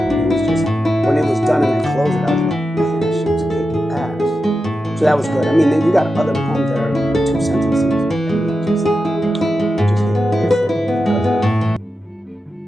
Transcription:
Already playing: G#2 E4 F#4
0.10 D4
0.30 E4
0.48 E3
0.66 A2
0.85 E4
1.03 F#4
1.22 E4
1.43 F#4
1.62 E4
1.84 D3
2.05 F#3
2.27 F#3 D4
2.51 E3
2.77 G#4
3.01 A4
3.26 G#4
3.50 A4
3.74 G#4
3.97 B3
4.20 G#4
4.44 G#3
4.65 A2
4.85 E3
5.04 A3
5.24 C#4
5.42 A4
5.62 C#4
5.81 A3
5.97 E3
6.15 A3
6.35 C#3
6.55 C#4
6.76 A3
6.95 E4
7.15 A4
7.35 E4
7.54 A3
7.72 C#4
7.91 A3
8.10 E3
8.29 G#3
8.48 E4
8.67 G#3
8.86 G#4
9.05 E4
9.22 G#3
9.41 E4
9.60 G#3
9.78 G#2
9.96 G#3
10.15 B3
10.32 E4
10.50 B4
10.69 E4
10.88 B3
11.06 G#3
11.24 B3
11.42 A2
11.61 E3

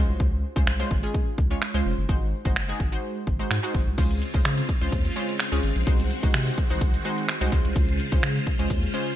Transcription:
Already playing: G#3 C#4 F4 C5
0.09 C2
0.20 C#2, kick
0.56 C#2 G#3 C#4 F4 C5, kick
0.67 C2, finger snap
0.79 G#3 C#4 F4 C5
0.91 G#1, kick
1.03 G#3 C#4 F4 G#4
1.14 kick
1.38 C#2, kick
1.50 G#3 C#4 F4 C#5
1.62 finger snap
1.74 C#2 G#3 C#4 F4 C5
1.85 F1
1.98 F#1
2.09 G#1 G#3 D#4 F#4 C5, kick
2.45 G#1 G#3 D#4 F#4 C5, kick
2.56 F#1, finger snap
2.69 G#3 D#4 F#4 G#4
2.80 G#1, kick
2.92 G#3 D#4 F#4 C5
3.27 G#1, kick
3.39 G#3 D#4 F#4 C5
3.51 G#2, finger snap
3.63 G#3 D#4 F#4 C5
3.74 G#1, kick
3.87 C2
3.98 C#2 C#3 G#3 C4 C#4 F4 C5, kick, closed hi-hat, crash
4.11 closed hi-hat
4.22 closed hi-hat
4.34 C#2 G#3 C#4 F4 C5, kick, closed hi-hat
4.45 C#3, finger snap, closed hi-hat
4.58 closed hi-hat
4.69 kick, closed hi-hat
4.81 C#2 G#3 C#4 F4 C5, closed hi-hat
4.92 D#2, kick, closed hi-hat
5.05 closed hi-hat
5.16 G#3 C#4 F4 C5, closed hi-hat
5.29 closed hi-hat
5.40 finger snap, closed hi-hat
5.52 C#2 G#3 C#4 F4 G#4, closed hi-hat
5.63 G#1, closed hi-hat
5.76 A#1, closed hi-hat
5.87 C2 D#3 G#3 D#4 F#4 C5, kick, closed hi-hat
6.00 closed hi-hat
6.11 closed hi-hat
6.23 C2 G#3 D#4 F#4 C5, kick, closed hi-hat
6.34 C3, finger snap, closed hi-hat
6.47 closed hi-hat
6.58 kick, closed hi-hat
6.70 C2 G#3 D#4 F#4 C5, closed hi-hat
6.81 C2, kick, closed hi-hat
6.94 closed hi-hat
7.05 G#3 D#4 F#4 C5, closed hi-hat
7.18 closed hi-hat
7.29 finger snap, closed hi-hat
7.41 C2 G#3 D#4 F#4 C5, closed hi-hat
7.52 C#2 C#3 G#3 C#4 F4 C5, kick, closed hi-hat
7.65 C2, closed hi-hat
7.76 C#2, kick, closed hi-hat
7.89 closed hi-hat
8.00 closed hi-hat
8.12 C#2 G#3 C#4 F4 C5, kick, closed hi-hat
8.23 C#3, finger snap, closed hi-hat
8.36 closed hi-hat
8.47 kick, closed hi-hat
8.59 C#2 G#3 C#4 F4 C5, closed hi-hat
8.70 D#2, kick, closed hi-hat
8.83 closed hi-hat
8.94 G#3 C#4 F4 C5, closed hi-hat
9.07 closed hi-hat

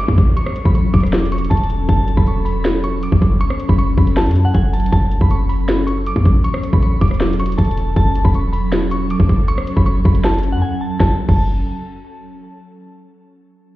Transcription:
Already playing: F#3 C#4 A4, downlifter
0.00 D6
0.08 F#2, kick
0.18 A1, kick, open hi-hat
0.37 C#6, closed hi-hat
0.46 cross-stick
0.56 closed hi-hat
0.65 A1 B5, kick
0.75 C#6, closed hi-hat
0.94 E1 D6, kick, closed hi-hat, open hi-hat
1.00 cross-stick, closed hi-hat
1.06 closed hi-hat
1.13 snare, closed hi-hat
1.19 closed hi-hat
1.25 closed hi-hat
1.32 C#6, closed hi-hat
1.38 closed hi-hat
1.45 closed hi-hat
1.50 E1 A5, kick, closed hi-hat
1.57 closed hi-hat
1.63 closed hi-hat
1.70 closed hi-hat
1.89 F#1 A5, kick, closed hi-hat
2.08 closed hi-hat
2.17 E1 B5, kick
2.27 C#6, closed hi-hat
2.45 B5, open hi-hat
2.65 snare, closed hi-hat
2.84 C#6, closed hi-hat
3.03 D6, closed hi-hat
3.12 F#1, kick
3.22 F#1, kick, open hi-hat
3.41 C#6, closed hi-hat
3.50 cross-stick
3.60 closed hi-hat
3.69 F#1 B5, kick
3.78 C#6, closed hi-hat
3.98 F#1 B5, kick, closed hi-hat
4.07 closed hi-hat
4.17 A5, snare, closed hi-hat
4.21 closed hi-hat
4.26 F#2, closed hi-hat
4.31 closed hi-hat
4.36 closed hi-hat
4.45 F#5
4.54 F#1 G#5, kick, closed hi-hat
4.73 A5, closed hi-hat, open hi-hat
4.80 closed hi-hat
4.86 closed hi-hat
4.92 F#1 F#3 A4 A5, kick, closed hi-hat
5.11 closed hi-hat
5.21 F#1 B5, kick
5.30 C#6, closed hi-hat
5.49 B5, open hi-hat
5.68 snare, closed hi-hat
5.87 C#6, closed hi-hat
6.06 D6, closed hi-hat
6.16 F#2, kick
6.25 A1, kick, open hi-hat
6.44 C#6, closed hi-hat
6.54 cross-stick
6.63 closed hi-hat
6.73 A1 B5, kick
6.82 C#6, closed hi-hat
7.01 E1 D6, kick, closed hi-hat, open hi-hat
7.08 cross-stick, closed hi-hat
7.14 closed hi-hat
7.20 snare, closed hi-hat
7.27 closed hi-hat
7.33 closed hi-hat
7.39 C#6, closed hi-hat
7.46 closed hi-hat
7.52 closed hi-hat
7.58 E1 A5, kick, closed hi-hat
7.65 closed hi-hat
7.71 closed hi-hat
7.77 closed hi-hat
7.96 F#1 C#4 A5, kick, closed hi-hat
8.15 closed hi-hat
8.25 E1 B5, kick
8.34 C#6, closed hi-hat
8.53 B5, open hi-hat
8.72 snare, closed hi-hat
8.91 C#6, closed hi-hat
9.10 D6, closed hi-hat
9.20 F#1, kick
9.29 F#1, kick, open hi-hat
9.48 C#6, closed hi-hat
9.58 cross-stick
9.67 closed hi-hat
9.76 F#1 B5, kick
9.86 C#6, closed hi-hat
10.05 F#1 B5, kick, closed hi-hat
10.15 closed hi-hat
10.24 A5, snare, closed hi-hat
10.29 closed hi-hat
10.34 closed hi-hat
10.38 closed hi-hat
10.43 closed hi-hat
10.52 F#2 F#5
10.62 G#5
10.81 A5
11.00 F#1 A5, kick, snare
11.29 F#1 A5, kick, crash

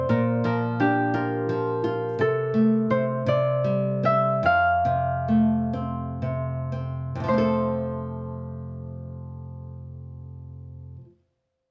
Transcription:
Already playing: A4 C5 D5
0.09 A#2 A#4
0.44 F3 A#4
0.80 D4 G4
1.14 F4 A#4
1.49 F3
1.84 F4
2.19 C3 A4
2.54 A3
2.90 C3 C5
3.26 C3 D5
3.64 G3
4.03 C4 E5
4.43 F2 F5
4.85 C3
5.28 A3
5.73 C4
6.22 C3
6.72 C4
7.15 F2
7.20 C3 F3
7.28 A3 C5
7.33 C4
7.38 A4

